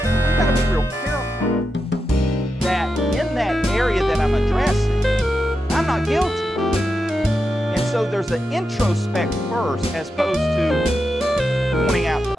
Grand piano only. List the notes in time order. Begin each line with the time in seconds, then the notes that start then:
0.37 G#3 C4 D#4 F4 G4
1.40 G#3 B3 D4 F4 A#4
2.09 G3 C4 D4 D#4 A#4
2.95 G3 C4 D4 D#4 A#4
6.55 F3 A3 C4 E4 G4
9.14 F3 A#3 C4 C#4 G4
10.69 F3 A#3 C4 D#4 G#4
11.72 F3 A#3 C4 D#4 G#4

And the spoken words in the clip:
But we got to be real careful that in that area that I'm addressing, that I'm not guilty. And so there's an introspect first as opposed to pointing out to